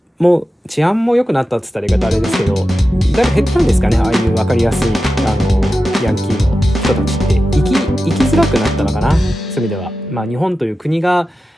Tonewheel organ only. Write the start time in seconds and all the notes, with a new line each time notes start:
1.89 F#3
2.11 E4
2.34 F#3
2.47 A3
2.92 F#3
3.37 C#4
3.60 E3
3.69 F#3
3.92 E4
4.14 F#3
4.27 A3
4.72 F#3
5.17 C#4
5.40 E3
5.50 G3
5.72 F#4
5.95 G3
6.08 B3
6.53 G3
6.98 D4
7.21 F#3
7.30 G3
7.53 F#4
7.75 G3
7.88 B3
8.33 G3
8.79 D4
9.01 F#3
9.11 F#3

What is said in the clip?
も、治安も良くなったって言ったら言い方あれですけど、だいぶ減ったんですかね、ああいう分かりやすい、あの、ヤンキーの人たちって。生き、生きづらくなったのかなそういう意味では。まあ日本という国が、